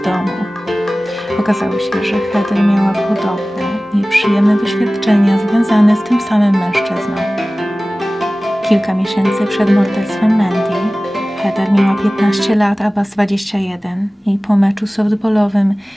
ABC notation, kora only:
X:1
M:12/8
L:1/8
Q:3/8=96
K:Flyd
V:1 name="Kora"
[Gc] B3 B3 C3 C F- | F A G3 z2 A C G G E- | E A G2 F3 A C G G E,- | E, A G2 F3 A C G G E- |
E A G2 F3 A C G G E |]
V:2 name="Kora" clef=bass
F,2 z F,2 z C,2 z G,2 z | F,2 z F2 C z2 C,2 G,2 | F,2 z F2 C z2 C,2 G,2 | F,2 z F2 C z2 C,2 G,2 |
F,2 z F2 C z2 C,2 G,2 |]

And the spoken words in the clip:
domu. Okazało się, że Heather miała podobne, nieprzyjemne doświadczenia związane z tym samym mężczyzną. Kilka miesięcy przed morderstwem Mandy Heather miała 15 lat, a Bas 21 i po meczu softballowym